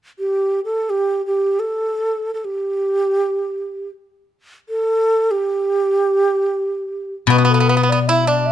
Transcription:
0.19 G4
0.65 A4
0.90 G4
1.26 G4
1.60 A4
2.34 A4
2.45 G4
4.69 A4
5.31 G4
7.27 B2 B3
7.31 B4
7.38 B3
7.45 B3
7.50 B3 A4
7.60 B3
7.69 B3 B4
7.77 B3
7.83 B3
7.89 B3 D5
8.08 E4 E5
8.27 D4 D5
8.46 E5

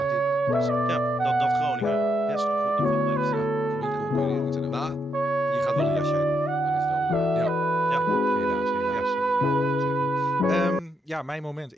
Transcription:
Already playing: C#3 C#4 G#4 B4 C#5 E5
0.47 B2 B3 A4
0.52 B4 D5 E5
0.69 D5
1.19 F#5
1.81 G#3 G#4 B4 D5 F#5
1.85 E5
2.35 D5
2.79 D3 B3 E4
2.83 A3 F#4 C#5
3.17 B4
3.33 A4
3.83 G#4
4.10 C#3 B3 E4
4.16 G#4 C#5
5.14 C#5
5.76 D3 D4 E4 E5
5.81 F#4 D5
5.97 D5
6.47 F#5
7.10 E3 E4 F#4 A4 D5 E5
7.47 B4
8.07 G#3 D#4 F#4
8.13 C4 G#4
9.41 C#3 C#4 E4 G#4 B4
10.40 F#3 C#4 E4 G#4 B4 C#5

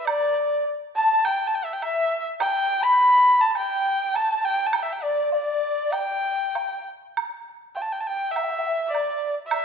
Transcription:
0.05 D5, high woodblock
0.95 A5
1.24 G5, high woodblock
1.47 A5
1.55 G5
1.64 E5
1.73 G5
1.82 E5, high woodblock
2.40 G5, high woodblock
2.47 A5
2.52 G5
2.81 B5
3.41 A5
3.47 A5
3.55 G5, high woodblock
4.13 A5, high woodblock
4.43 G5
4.66 A5
4.73 G5, high woodblock
4.83 E5
4.93 G5
5.02 D5
5.32 D5, low woodblock
5.91 G5, high woodblock
6.55 high woodblock, low woodblock
7.17 high woodblock
7.75 G5, low woodblock
7.81 A5
7.92 G5
8.00 A5
8.07 G5
8.31 E5
8.36 E5, high woodblock
8.43 G5
8.50 E5
8.58 G5
8.66 E5
8.86 D5 E5
8.93 D5, high woodblock
9.47 E5
9.51 E5, high woodblock

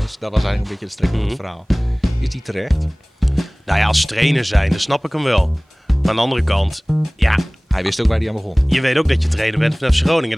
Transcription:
0.36 A#1, kick, snare, crash
1.03 A#1, kick, snare
1.70 A#1, kick, snare
2.04 A#1, kick, snare, crash
2.71 D#2, kick, closed hi-hat
2.88 snare, closed hi-hat
3.03 closed hi-hat
3.22 C#2, kick, snare, closed hi-hat
3.37 snare, closed hi-hat
3.56 closed hi-hat
3.71 D#2, closed hi-hat
3.89 snare, closed hi-hat
4.03 muted fingered electric bass stroke, closed hi-hat
4.22 D#3, closed hi-hat
4.38 snare, closed hi-hat
4.55 D#2, kick, closed hi-hat
4.71 snare, closed hi-hat
4.89 snare, closed hi-hat
5.04 open hi-hat
5.22 closed hi-hat
5.38 D#2, kick, closed hi-hat
5.55 snare, closed hi-hat
5.70 closed hi-hat
5.89 C#2, kick, snare, closed hi-hat
6.04 snare, closed hi-hat
6.23 closed hi-hat
6.38 D#2, open hi-hat
6.56 snare, closed hi-hat
6.70 muted fingered electric bass stroke, closed hi-hat
6.89 D#3, closed hi-hat
7.05 snare, closed hi-hat
7.22 D#2, kick, closed hi-hat
7.38 snare, closed hi-hat
7.56 closed hi-hat
7.71 kick, open hi-hat
7.89 snare, closed hi-hat
8.05 D#2, kick, closed hi-hat
8.22 snare, closed hi-hat
8.38 closed hi-hat
8.57 C#2, kick, snare, closed hi-hat
8.71 snare, closed hi-hat
9.05 D#2, closed hi-hat
9.23 snare, closed hi-hat
9.38 muted fingered electric bass stroke, closed hi-hat
9.56 D#3, closed hi-hat
9.72 snare, closed hi-hat
9.89 D#2, kick, closed hi-hat
10.05 snare, closed hi-hat

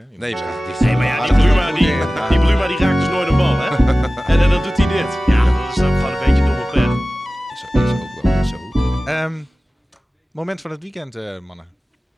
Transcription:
0.32 F#4 A4 C#5
0.80 B1 B2 D3 A3 B3 D4 F#4 A4 D5 F#5
1.30 F#1 F#2 D3 A3 B3 D4 F#4 A4 D5 A5
1.34 F#5
1.80 E2 D3 E3 G3 B3 D4 E4 G4 B4 B5
1.84 D5
2.20 G4 B4 E5
2.29 B1 B2 D3 G3 B3 D4 E4
2.58 G5
2.79 F#1 F#2 C#3 F#3 A#3 C#4 F#4 A#4 C#5 C#6
2.83 F#5
3.29 C#2 C#3 F#3 A#3 C#4 F#4 A#4 C#5 F#5
3.79 B1 B2 D3 A3 B3 D4 F#4 A4 A5
4.28 F#1 F#2 D3 A3 B3 D4 F#4 A4 C#5
4.78 E2 E3 G3 B3 E4 F#4 G4 D5 B5
5.27 B1 B2 E3 G3 B3 E4 F#4 F#5
5.41 D6
5.53 C#6
5.76 F#1 F#2 C#3 F#3 A#3 C#4 F#4 A#4 C#5 F#5 A#5
6.26 C#2 C#3 F#3 A#3 C#4 F#4
6.69 D6
6.75 B1 F#3 A3 B3 D4 F#4 A4 B4 D5 C#6
7.26 B5
7.50 A5
7.74 B1 F#3 A3 B3 D4 F#4 A4 B4 D5
8.24 F#1 E3 F#3 A#3 C#4 E4 F#4 C#5 E5 F#5 A#5
8.74 B1 B3 D4 A4 B5 D6

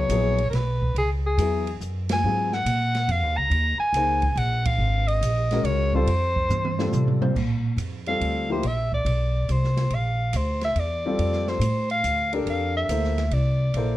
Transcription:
Already playing: C#5
0.09 A#1 F#3 B3 E4 G#4, hi-hat pedal, ride
0.38 ride
0.50 B1 A#4, snare, ride
0.56 B4
0.82 kick
0.95 C#2 G#4, ride
1.26 G#4
1.37 E2 F#3 B3 E4 G#4, hi-hat pedal, ride
1.67 ride
1.81 F#2, hi-hat pedal
2.09 G#5, snare, ride
2.24 G#2 F#3 C4 F4 G#4
2.53 F#5, snare
2.65 A#2, hi-hat pedal, ride
2.95 snare, ride
3.08 F2 F5, ride
3.23 D#2
3.37 C#2 A#5
3.50 D#2, ride
3.79 G#5, muted upright bass stroke
3.93 C#2 A#3 D#4 G#4 C5, hi-hat pedal, ride
4.22 kick, ride
4.36 A#1 F#5, ride
4.65 F5, kick, ride
4.78 G#1
5.08 D#5, ride
5.21 A#1, hi-hat pedal, ride
5.51 G#3 C#4 F#4 A#4, snare, ride
5.64 C#2 C#5, ride
5.94 G3 C4 F4 A4 C5, kick
6.06 F2, ride
6.36 kick
6.49 G2, hi-hat pedal, mid tom
6.65 mid tom
6.79 G3 C4 F4 A4, snare
6.92 C3, floor tom, hi-hat pedal
7.08 floor tom
7.21 A#2 G3 C4 F4 C5, floor tom
7.36 A#2, kick, crash
7.76 F2, hi-hat pedal, ride
8.06 G3 C4 F4 A4 F5, ride
8.20 D2, ride
8.50 F3 A#3 E4 G4 C5
8.63 A#1 E5, ride
8.92 D5, kick
9.05 B1, ride
9.49 C2 C5, hi-hat pedal, ride
9.64 snare
9.77 snare, ride
9.90 A#1, ride
9.95 F5
10.33 D2 C5, hi-hat pedal, ride
10.61 E5, snare, ride
10.75 E2, ride
10.79 D5
11.06 G3 C4 F4 A4
11.19 F2, ride
11.33 snare
11.47 C5, snare
11.59 A2, hi-hat pedal, ride
11.90 F5, ride
12.04 D2, hi-hat pedal, ride
12.33 D4 G4 A4 A#4 D5, ride
12.46 F2 F5, ride
12.77 E5
12.89 D2 A#3 E4 A4 C5, hi-hat pedal, ride
13.04 snare
13.18 snare, ride
13.31 C2 D5, ride
13.74 A#1 A#3 E4 A4 C5, ride

